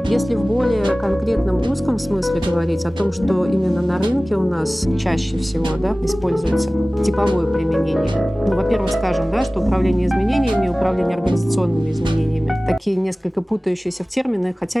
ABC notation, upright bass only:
X:1
M:4/4
L:1/8
Q:"Swing" 1/4=75
K:Dblyd
V:1 name="Upright bass" clef=bass
=B,,,2- (3B,,, ^C,, ^A,,, ^F,,,2 _F,,2 | E,,4 A,,,3 C,, | D,,4 A,,,4 | B,,,3 z =A,,,2 A,,,2 |]